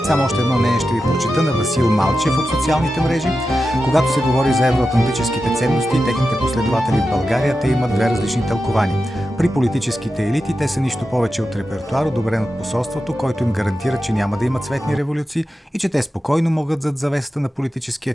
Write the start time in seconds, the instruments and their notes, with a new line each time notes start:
0.01 harpsichord A#3 E4 G4, violin section E5 E6
0.06 double bass section G1, harpsichord G2, cello section G2, viola section G4, flute E6
0.19 viola section A#4
0.29 double bass section G1, harpsichord G2, cello section G2, viola section G4, violin section D5 D6, flute D6
0.43 viola section A#4
0.53 double bass section G1, harpsichord G2, cello section G2, viola section G4, violin section C5 C6, flute C6
0.68 viola section A#4
0.78 double bass section G1, harpsichord G2, cello section G2, viola section G4, violin section A#4 A#5, flute A#5
0.93 viola section A#4
0.99 harpsichord C4 F4 G#4, violin section C5
1.03 double bass section F1, harpsichord F2, cello section F2, viola section F4, violin section C6, flute C6
1.16 viola section G#4
1.27 double bass section F1, harpsichord F2, cello section F2, viola section F4, violin section D#5 D#6, flute D#6
1.40 viola section G#4
1.51 double bass section F1, harpsichord F2, cello section F2, viola section F4, violin section D5 D6, flute D6
1.64 viola section G#4
1.75 double bass section F1, cello section F2, harpsichord F2, viola section F4, violin section C5 C6, flute C6
1.89 viola section G#4
1.97 cello section C3, harpsichord C4 D#4 A4, violin section C6
2.01 double bass section C2, harpsichord C3, viola section C4, violin section C5, flute C6
2.14 viola section D#4
2.25 double bass section C2, cello section C3, harpsichord C3, viola section C4, violin section D5 D6, flute D6
2.39 viola section D#4
2.48 double bass section C2, cello section C3, harpsichord C3, viola section C4, violin section C5 C6, flute C6
2.63 viola section D#4, violin section A#4, flute A#5
2.67 violin section A#5
2.74 double bass section C2, cello section C3, harpsichord C3, viola section C4
2.81 violin section A4 A5, flute A5
2.88 viola section D#4
2.99 double bass section C2, harpsichord C3, cello section C3, viola section C4, violin section G4 G5, flute G5
3.12 viola section D#4
3.23 double bass section C2, cello section C3, harpsichord C3, viola section C4, violin section F4 F5, flute F5
3.35 viola section D#4
3.47 double bass section C2, cello section C3, harpsichord C3, viola section C4, violin section G4 G5, flute G5
3.62 viola section D#4, violin section A4 A5, flute A5
3.73 double bass section C2, harpsichord C3, cello section C3, viola section C4
3.80 violin section A#4 A#5, flute A#5
3.86 viola section D#4
3.93 cello section C3, harpsichord A3 D4 F#4, viola section C4, violin section C6, flute C6
3.97 double bass section C2, harpsichord C3, violin section C5
4.10 viola section D4
4.21 double bass section C2, cello section C3, harpsichord C3, viola section C4, violin section A4 A5, flute A5
4.34 viola section D4
4.44 double bass section C2, harpsichord C3, cello section C3, viola section C4, violin section G4 G5, flute G5
4.58 viola section D4
4.69 double bass section C2, harpsichord C3, cello section C3, viola section C4, violin section F#4 F#5, flute F#5
4.82 viola section D4
4.89 harpsichord A#3 D4 G4
4.94 double bass section A#1, harpsichord A#2, cello section A#2, viola section A#3, violin section G4 G5, flute G5
5.07 viola section D4
5.17 double bass section A#1, harpsichord A#2, cello section A#2, viola section A#3, violin section A#4 A#5, flute A#5
5.32 viola section D4
5.42 double bass section A#1, cello section A#2, harpsichord A#2, viola section A#3, violin section A4 A5, flute A5
5.55 viola section D4
5.66 double bass section A#1, harpsichord A#2, cello section A#2, viola section A#3, violin section G4 G5, flute G5
5.80 viola section D4
5.87 cello section C3, harpsichord A3 D#4 A4, flute C6
5.91 double bass section C2, harpsichord C3, viola section C4, violin section C5 C6
6.04 viola section A3
6.15 double bass section C2, cello section C3, harpsichord C3, viola section C4, violin section D5 D6, flute D6
6.29 viola section A3
6.40 double bass section C2, cello section C3, harpsichord C3, viola section C4, violin section C5 C6, flute C6
6.53 viola section A3, flute A#5
6.58 violin section A#4 A#5
6.65 double bass section C2, cello section C3, harpsichord C3, viola section C4
6.74 violin section A4 A5, flute A5
6.79 viola section A3
6.86 cello section C#3, harpsichord A3 E4 A4
6.90 double bass section C#2, harpsichord C#3, viola section G3, violin section G4 G5, flute G5
7.02 viola section A3, violin section F#4
7.07 flute F#5, violin section F#5
7.15 double bass section C#2, cello section C#3, harpsichord C#3, viola section G3
7.22 violin section E4, flute E5
7.26 viola section A3, violin section E5
7.37 double bass section D2, cello section D3, harpsichord C4 F#4 A4, viola section D4, violin section D4, flute D5
7.41 harpsichord D3, violin section D5
7.53 viola section C4
7.64 double bass section D2, cello section D3, harpsichord D3, viola section D4, violin section F#4 F#5, flute F#5
7.77 viola section C4
7.87 double bass section G1, cello section G2, viola section G3, harpsichord A#3 D4 A#4, violin section F#4 F#5, flute F#5
7.92 harpsichord G2
8.03 viola section A#3
8.15 double bass section G1, cello section G2, harpsichord G2, viola section G3
8.27 viola section A#3
8.39 double bass section G1, cello section G2, harpsichord G2, viola section G3, violin section G4 G5, flute G5
8.52 viola section A#3
8.65 double bass section G1, cello section G2, harpsichord G2, viola section G3
8.78 viola section A#3
8.90 double bass section G1, cello section G2, harpsichord G2, viola section G3
9.03 viola section A#3
9.15 double bass section G1, cello section G2, harpsichord G2, viola section G3
9.30 viola section A#3
9.40 double bass section G1, cello section G2, harpsichord G2, viola section G3
9.54 viola section A#3
9.65 double bass section G1, cello section G2, harpsichord G2, viola section G3, flute G5
9.81 viola section A#3
9.86 harpsichord A#3 D4 D5
9.90 double bass section G1, cello section G2, harpsichord G2, viola section D4, violin section G4 A#4, flute D5
10.09 flute D#5
10.15 viola section D4, violin section G4 A#4
10.26 flute F5
10.39 double bass section G1, cello section G2, harpsichord G2, viola section D4, violin section G4 A#4, flute G5
10.58 flute A5
10.64 viola section D4, violin section G4 A#4
10.73 flute G5
10.85 double bass section G1, cello section G2, harpsichord A3 C#4 A4, violin section A4, flute F#5
10.89 harpsichord G2, viola section C#4, violin section E4
11.01 flute E5
11.14 viola section C#4, violin section E4 A4
11.27 flute D5
11.37 double bass section G1, cello section G2, harpsichord G2, viola section C#4, violin section E4 A4, flute C#5
11.56 flute B4
11.61 viola section C#4, violin section E4 A4
11.72 flute C#5
11.82 double bass section F#1, cello section F#2, harpsichord C4 D4 A4
11.86 harpsichord F#2, viola section D4, violin section A4 C5, flute E5
11.92 flute D5
12.11 viola section D4, violin section A4 C5, flute C5
12.35 double bass section F#1, cello section F#2, harpsichord F#2, viola section D4, violin section A4 C5, flute D5
12.60 viola section D4, violin section A4 C5, flute D#5
12.84 double bass section F#1, cello section F#2, harpsichord F#2, viola section D4, violin section A4 C5, flute D5
13.09 viola section D4, violin section A4 C5, flute C5
13.33 double bass section F#1, cello section F#2, harpsichord F#2, viola section D4, violin section A4 C5, flute D5
13.58 viola section D4, violin section A4 C5, flute A5
13.79 double bass section G1, harpsichord A#3 D4 G4, violin section G4 A#4, flute F5
13.83 cello section G2, harpsichord G2, viola section D4
14.00 flute G5
14.06 viola section D4, violin section G4 A#4
14.15 flute A5
14.30 double bass section G1, harpsichord G2, cello section G2, viola section D4, violin section G4 A#4, flute A#5
14.49 flute C6
14.56 viola section D4, violin section G4 A#4
14.66 flute A#5
14.76 double bass section A1, harpsichord C4 D4 F#4
14.80 cello section A2, harpsichord A2, viola section D4, violin section F#4 C5, flute A5
14.93 flute G5